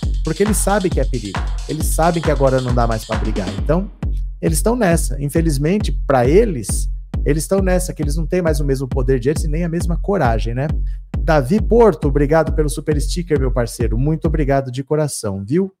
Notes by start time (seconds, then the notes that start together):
0.03 kick, closed hi-hat, tambourine
0.14 closed hi-hat, tambourine
0.25 open hi-hat
0.36 closed hi-hat, tambourine
0.47 kick, clap, closed hi-hat, tambourine
0.58 closed hi-hat, tambourine
0.69 open hi-hat
0.80 closed hi-hat, tambourine
0.92 kick, closed hi-hat, tambourine
1.03 closed hi-hat, tambourine
1.14 open hi-hat
1.25 closed hi-hat, tambourine
1.36 kick, clap, closed hi-hat, tambourine
1.47 closed hi-hat, tambourine
1.58 open hi-hat
1.69 closed hi-hat, tambourine
1.80 kick, closed hi-hat, tambourine
1.92 closed hi-hat, tambourine
2.03 open hi-hat
2.14 closed hi-hat, tambourine
2.25 kick, clap, closed hi-hat, tambourine
2.36 closed hi-hat, tambourine
2.47 open hi-hat
2.58 closed hi-hat, tambourine
2.69 kick, clap, closed hi-hat, tambourine
2.80 closed hi-hat, tambourine
2.91 open hi-hat
3.03 closed hi-hat, tambourine
3.14 kick, clap, closed hi-hat, tambourine
3.25 snare, closed hi-hat, tambourine
3.36 snare, open hi-hat
3.47 snare, closed hi-hat, tambourine
3.58 kick
4.03 kick
4.47 kick
4.92 kick
5.36 kick
5.80 kick
6.25 kick
6.69 kick
7.14 kick
7.58 kick
8.03 kick
8.47 kick
8.92 kick
9.36 kick
9.80 kick
10.25 kick
10.69 kick
11.14 kick
11.58 kick
12.03 kick
12.47 kick
12.92 kick
13.36 kick
13.80 kick
14.25 kick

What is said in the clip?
Porque eles sabem que é perigo. Eles sabem que agora não dá mais para brigar. Então, eles estão nessa. Infelizmente, para eles, eles estão nessa, que eles não têm mais o mesmo poder de antes e nem a mesma coragem, né? Davi Porto, obrigado pelo super sticker, meu parceiro. Muito obrigado de coração, viu?